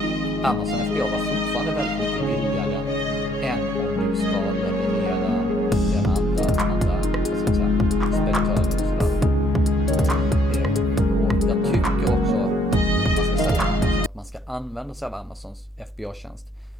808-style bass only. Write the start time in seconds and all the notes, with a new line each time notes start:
5.72 F1
5.94 G#2
6.05 F1
6.38 D#1
6.49 F1
6.81 F1
7.47 F1
7.80 F1
8.35 D#1
8.56 F1
9.00 F1
9.22 C#2
9.55 C#2
9.99 C#2
10.21 C2
10.32 C#2
10.65 G#2
10.81 C#2
10.98 F#1
11.30 F#1
11.74 F#1
12.07 F#1
12.73 F1
12.95 G#2
13.06 F1
13.38 D#1
13.49 F1
13.82 F1